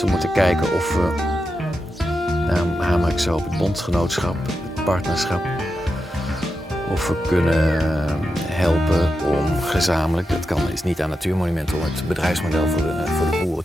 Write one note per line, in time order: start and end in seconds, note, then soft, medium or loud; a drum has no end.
0.00 0.10 F4 medium
0.08 0.19 D#2 medium
0.08 0.60 F3 medium
0.08 0.60 A#3 medium
0.08 0.61 D#4 medium
0.08 0.64 G4 medium
0.08 0.61 G4 medium
0.08 kick medium
0.08 closed hi-hat medium
0.36 0.46 D#2 medium
0.36 closed hi-hat medium
0.49 0.59 D#2 medium
0.63 1.16 F3 medium
0.63 1.15 A#3 medium
0.63 1.15 D#4 medium
0.63 1.16 G4 medium
0.63 1.15 A#4 loud
0.63 snare medium
0.63 closed hi-hat medium
0.76 muted slap bass stroke soft
0.90 1.32 D2 medium
0.90 snare soft
0.90 closed hi-hat medium
1.17 2.22 F3 medium
1.17 2.22 A#3 medium
1.17 2.22 D#4 medium
1.17 1.71 G4 medium
1.17 2.22 A4 medium
1.17 closed hi-hat medium
1.46 muted slap bass stroke soft
1.46 closed hi-hat soft
1.59 1.70 D#3 medium
1.73 1.84 A#1 medium
1.73 closed hi-hat medium
2.00 2.11 D#2 medium
2.00 2.52 F4 loud
2.00 kick loud
2.00 closed hi-hat medium
2.27 2.38 D#2 medium
2.27 closed hi-hat medium
2.42 2.53 D#2 medium
2.55 3.08 F3 medium
2.55 3.08 A#3 medium
2.55 3.08 D#4 medium
2.55 3.62 F4 medium
2.55 3.08 A4 medium
2.55 snare loud
2.55 closed hi-hat medium
2.70 muted slap bass stroke soft
2.83 3.26 D2 medium
2.83 closed hi-hat medium
3.11 3.92 F3 medium
3.11 3.92 A#3 medium
3.11 3.92 D#4 medium
3.11 3.94 A4 medium
3.11 kick loud
3.11 closed hi-hat medium
3.38 3.51 G5 medium
3.38 muted slap bass stroke soft
3.38 kick medium
3.38 closed hi-hat medium
3.52 3.63 D#3 medium
3.52 3.65 F5 medium
3.65 3.76 A#1 medium
3.65 3.92 D#5 medium
3.65 closed hi-hat medium
3.93 4.04 C2 medium
3.93 4.46 F3 medium
3.93 4.46 A#3 medium
3.93 4.46 D#4 medium
3.93 11.64 D#4 medium
3.93 4.46 G4 medium
3.93 7.77 C5 medium
3.93 7.76 D5 medium
3.93 11.64 G5 medium
3.93 kick medium
3.93 closed hi-hat medium
4.20 4.31 C2 medium
4.20 closed hi-hat medium
4.35 4.45 C2 medium
4.48 5.01 F3 medium
4.48 5.01 A#3 medium
4.48 5.01 D#4 medium
4.48 5.01 G4 medium
4.48 snare loud
4.48 closed hi-hat medium
4.63 muted slap bass stroke soft
4.76 5.19 A#1 medium
4.76 4.90 D#4 medium
4.76 closed hi-hat medium
5.04 6.09 F3 medium
5.04 6.09 A#3 medium
5.04 6.09 D#4 medium
5.04 6.09 F4 medium
5.04 5.61 G4 medium
5.04 closed hi-hat medium
5.31 muted slap bass stroke soft
5.31 closed hi-hat medium
5.45 5.55 C3 medium
5.59 5.69 G2 medium
5.59 5.87 A4 medium
5.59 closed hi-hat soft
5.87 5.97 C2 medium
5.87 kick medium
5.87 closed hi-hat medium
6.14 6.25 C2 medium
6.14 snare soft
6.14 closed hi-hat medium
6.28 6.39 C2 medium
6.41 6.94 F3 medium
6.41 6.94 A#3 medium
6.41 6.94 D#4 medium
6.41 6.95 A4 medium
6.41 snare loud
6.41 closed hi-hat medium
6.56 muted slap bass stroke soft
6.70 7.12 A#1 medium
6.70 6.99 G4 medium
6.70 closed hi-hat medium
6.96 7.79 F3 medium
6.96 7.79 A#3 medium
6.96 7.79 D#4 medium
6.96 7.79 G4 medium
6.96 7.51 A#4 medium
6.96 kick loud
6.96 snare soft
6.96 closed hi-hat medium
7.25 muted slap bass stroke soft
7.25 kick medium
7.25 snare soft
7.25 closed hi-hat medium
7.39 7.50 C3 medium
7.52 7.64 D#2 medium
7.52 7.78 C5 medium
7.52 closed hi-hat medium
7.80 7.91 F2 medium
7.80 8.33 F3 medium
7.80 8.33 A#3 medium
7.80 8.33 D#4 medium
7.80 8.33 G4 medium
7.80 11.64 G4 medium
7.80 11.64 F5 medium
7.80 kick loud
7.80 closed hi-hat medium
8.08 8.19 F2 medium
8.08 closed hi-hat medium
8.22 8.33 F2 medium
8.35 8.88 F3 medium
8.35 8.88 A#3 medium
8.35 8.88 D#4 medium
8.35 8.88 G4 medium
8.35 snare loud
8.35 closed hi-hat medium
8.50 muted slap bass stroke soft
8.63 9.06 D#2 medium
8.63 9.22 D#4 loud
8.63 closed hi-hat medium
8.90 9.73 F3 medium
8.90 9.73 A#3 medium
8.90 9.73 D#4 medium
8.90 9.74 G4 medium
8.90 snare soft
8.90 closed hi-hat medium
9.19 9.50 G4 medium
9.19 muted slap bass stroke soft
9.19 closed hi-hat medium
9.33 9.43 F3 medium
9.47 9.57 C2 medium
9.47 9.60 F4 medium
9.47 closed hi-hat soft
9.61 9.73 F4 medium
9.74 9.85 F2 medium
9.74 9.83 C4 medium
9.74 9.83 D#4 medium
9.74 9.83 F4 medium
9.74 9.81 F4 medium
9.74 kick medium
9.74 snare medium
10.29 10.40 F2 medium
10.29 10.38 C4 medium
10.29 10.38 D#4 medium
10.29 10.38 F4 medium
10.29 10.37 F4 medium
10.29 kick medium
10.29 snare medium
10.57 10.68 F2 medium
10.57 10.66 C4 medium
10.57 10.66 D#4 medium
10.57 10.64 F4 medium
10.57 10.66 F4 medium
10.57 kick medium
10.57 snare medium
11.67 11.79 D#2 medium
11.67 12.20 F3 medium
11.67 12.20 A#3 medium
11.67 12.20 D#4 medium
11.67 12.20 G4 medium
11.67 kick loud
11.67 crash medium
11.82 12.03 C2 medium
11.96 closed hi-hat medium
12.23 12.34 D#2 medium
12.23 12.75 F3 medium
12.23 12.75 A#3 medium
12.23 12.75 D#4 medium
12.23 12.75 G4 medium
12.23 snare loud
12.23 closed hi-hat medium
12.37 12.48 G2 medium
12.51 12.72 D#2 medium
12.51 12.81 D#4 medium
12.51 snare soft
12.51 closed hi-hat medium
12.78 13.45 F3 medium
12.78 13.45 A#3 medium
12.78 13.45 D#4 medium
12.78 13.45 F4 medium
12.78 13.07 F4 medium
12.78 kick loud
12.78 closed hi-hat medium
13.06 13.28 D#2 medium
13.06 13.32 G4 medium
13.06 closed hi-hat medium
13.32 13.45 A4 loud
13.32 closed hi-hat medium